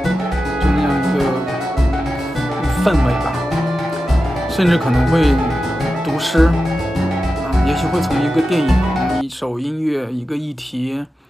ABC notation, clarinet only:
X:1
M:4/4
L:1/16
Q:1/4=104
K:F#dor
V:1 name="Clarinet"
B A B3 A B2 c z d f e f c2 | B A B2 e3 =d4- d e =f d2 | B A B3 A B2 c e d e3 c2- | c2 e2 f4 B2 z2 a b f2 |]